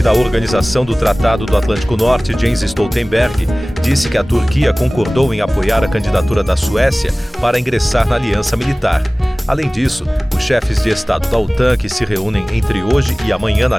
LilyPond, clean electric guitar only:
\new Staff \with { instrumentName = "Clean electric guitar" } { \time 4/4 \key dis \phrygian \tempo 4 = 105 <fis' dis''>16 r16 <e' cis''>16 <cis' ais'>16 r8 <cis' ais'>16 r8 <b gis'>16 <cis' ais'>16 r16 <dis' ais'>8 r8 | <gis' dis''>16 r16 <e' cis''>16 <dis' b'>16 r8 <dis' b'>16 r8 <b gis'>16 <cis' ais'>16 r16 <dis' ais'>8 r8 | <gis' e''>16 r16 <fis' dis''>16 <e' cis''>16 r8 <e' cis''>16 r8 <dis' b'>16 <e' cis''>16 r16 <cis' gis'>8 r8 | r1 |
r1 | r1 | }